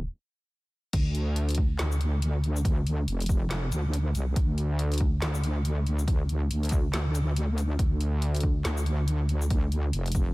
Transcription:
0.93 wobble bass D2, kick, closed hi-hat, crash
1.15 closed hi-hat
1.36 closed hi-hat
1.49 closed hi-hat
1.50 closed hi-hat
1.55 kick, closed hi-hat
1.79 wobble bass D2, snare, clap, closed hi-hat
1.92 shaker
2.01 closed hi-hat
2.22 closed hi-hat
2.44 closed hi-hat
2.56 shaker
2.65 kick, closed hi-hat
2.87 closed hi-hat
3.08 wobble bass F1, closed hi-hat
3.20 closed hi-hat
3.22 closed hi-hat
3.26 kick, closed hi-hat, shaker
3.51 snare, clap, closed hi-hat
3.72 wobble bass D2, closed hi-hat, shaker
3.93 closed hi-hat
4.15 wobble bass C2, closed hi-hat, shaker
4.36 wobble bass D2, kick, closed hi-hat
4.58 closed hi-hat
4.79 closed hi-hat
4.92 closed hi-hat
4.93 closed hi-hat
4.98 kick, closed hi-hat
5.22 wobble bass D2, snare, clap, closed hi-hat
5.35 shaker
5.44 closed hi-hat
5.65 closed hi-hat
5.87 closed hi-hat
5.99 shaker
6.08 kick, closed hi-hat
6.29 closed hi-hat
6.50 wobble bass D2, closed hi-hat
6.63 closed hi-hat
6.65 closed hi-hat
6.69 kick, closed hi-hat, shaker
6.93 wobble bass D2, snare, clap, closed hi-hat
7.15 closed hi-hat, shaker
7.36 closed hi-hat
7.58 closed hi-hat, shaker
7.79 wobble bass D2, kick, closed hi-hat
8.01 closed hi-hat
8.22 closed hi-hat
8.35 closed hi-hat
8.36 closed hi-hat
8.40 kick, closed hi-hat
8.65 wobble bass D2, snare, clap, closed hi-hat
8.77 shaker
8.86 closed hi-hat
9.08 closed hi-hat
9.29 closed hi-hat
9.42 shaker
9.50 kick, closed hi-hat
9.72 closed hi-hat
9.93 wobble bass F1, closed hi-hat
10.06 closed hi-hat
10.08 closed hi-hat
10.12 kick, closed hi-hat, shaker

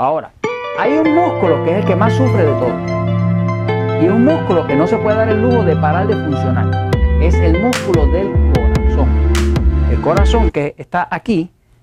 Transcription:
0.44 ambient pad D2 A2 F3 C4 E5, clean electric guitar B4, synth keys D6
0.64 synth keys D5
0.84 synth keys F4, clean electric guitar A4
1.05 clean electric guitar C5, synth keys A5
1.25 synth keys D5
1.46 synth keys F4, clean electric guitar B4
1.86 synth keys D5
2.06 synth keys F4, clean electric guitar A4
2.26 synth keys C6
2.47 synth keys D5
2.67 synth keys F4
2.88 synth keys C6
3.07 synth keys D5
3.48 synth keys C6
3.68 ambient pad C2 G2 E3 G4, clean electric guitar A4, synth keys G5
3.89 synth keys E5
4.08 synth keys C4, clean electric guitar G4
4.29 clean electric guitar B4, synth keys G5
4.50 synth keys E5
4.69 clean electric guitar A4, synth keys C5
5.10 synth keys E5
5.31 clean electric guitar G4, synth keys C5
5.51 synth keys G5
5.71 synth keys E5
5.92 synth keys C5
6.12 synth keys G5
6.32 synth keys E5
6.73 synth keys G5
6.93 808-style bass D2, ambient pad D3 A3 C4 E4 F4, clean electric guitar B4, kick
7.33 808-style bass F2, clean electric guitar A4
7.44 808-style bass D2
7.54 clean electric guitar C5
7.74 clap
7.94 808-style bass D2, clean electric guitar B4, kick
8.35 808-style bass D2
8.55 808-style bass D2, clean electric guitar A4, kick
8.75 808-style bass D2, kick
9.36 clap
9.56 808-style bass D2, kick
10.17 808-style bass C2, clean electric guitar A4, kick

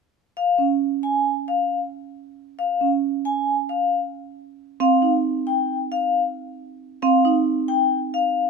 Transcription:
0.37 vibraphone F5
0.58 marimba C#4
1.03 vibraphone G#5
1.48 vibraphone F5
2.59 vibraphone F5
2.81 marimba C#4
3.25 vibraphone G#5
3.69 vibraphone F5
4.80 marimba C4, vibraphone F5
5.02 marimba D#4
5.47 vibraphone G5
5.92 vibraphone F5
7.02 marimba C4, vibraphone F5
7.25 marimba D#4
7.68 vibraphone G5
8.14 vibraphone F5

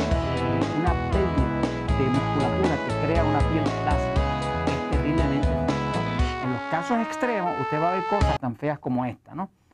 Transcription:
Already playing: clean electric guitar F#3, twelve-string acoustic guitar A3 B3 F#4, trumpet E4
0.10 picked electric bass E1, twelve-string acoustic guitar E2 B2 E3 G#3 B3 E4, kick, crash
0.36 clean electric guitar B3, closed hi-hat
0.48 picked electric bass G#1
0.61 twelve-string acoustic guitar E3 G#3 B3 E4, trumpet G#4, snare, closed hi-hat
0.86 picked electric bass E1, clean electric guitar B3, trumpet F#4, kick, closed hi-hat
1.12 picked electric bass E2, twelve-string acoustic guitar E2 B2 E3 G#3 B3 E4, trumpet E4, kick, closed hi-hat
1.37 picked electric bass C#2, clean electric guitar B3, kick, closed hi-hat
1.63 picked electric bass B1, twelve-string acoustic guitar E3 G#3 B3 E4, snare, closed hi-hat
1.88 picked electric bass A1, clean electric guitar A2, twelve-string acoustic guitar G#3 C#4 E4, trumpet G#4, kick, closed hi-hat
2.14 picked electric bass A1, twelve-string acoustic guitar A2 E3 G#3 C#4 E4, closed hi-hat
2.38 clean electric guitar C#4, closed hi-hat
2.52 picked electric bass E2
2.64 twelve-string acoustic guitar E3 G#3 C#4 E4, trumpet B4, snare, closed hi-hat
2.89 picked electric bass A1, clean electric guitar C#4, trumpet A4, closed hi-hat
3.15 twelve-string acoustic guitar A2 E3 G#3 C#4 E4, picked electric bass A2, trumpet G#4, kick, closed hi-hat
3.39 picked electric bass A1, clean electric guitar B3, kick, closed hi-hat
3.52 clean electric guitar C#4
3.65 picked electric bass A1, twelve-string acoustic guitar E3 G#3 C#4 E4, trumpet F#4, snare, closed hi-hat
3.91 picked electric bass B1, twelve-string acoustic guitar G#3 C#4 E4, kick, closed hi-hat
4.16 picked electric bass C#2, twelve-string acoustic guitar C#3 E3 G#3 B3 E4, trumpet G#4, kick, closed hi-hat
4.41 clean electric guitar B3, closed hi-hat
4.54 picked electric bass E2
4.67 twelve-string acoustic guitar E3 G#3 B3 E4, trumpet G#4, snare, closed hi-hat
4.93 picked electric bass C#2, twelve-string acoustic guitar G#3 B3 E4, trumpet E4, kick, closed hi-hat
5.18 picked electric bass C#3, twelve-string acoustic guitar C#3 E3 G#3 B3 E4, kick, closed hi-hat
5.42 picked electric bass D#2, clean electric guitar B3, kick, closed hi-hat
5.68 picked electric bass C#2, twelve-string acoustic guitar E3 G#3 B3 E4, trumpet E4, snare, closed hi-hat
5.93 picked electric bass A1, twelve-string acoustic guitar G#3 B3 E4, clean electric guitar A3, closed hi-hat
6.06 clean electric guitar B3
6.19 trumpet F#4, kick, crash
6.44 trumpet C#4
6.96 trumpet D#4
7.46 trumpet A4
8.21 picked electric bass C#2, twelve-string acoustic guitar C#3 G#3 C#4 D#4 G#4, trumpet G#4, kick, crash

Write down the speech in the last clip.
eh, una pérdida de musculatura que crea una piel flácida, que es terriblemente fea. ¿no? En los casos extremos, usted va a ver cosas tan feas como esta, ¿no?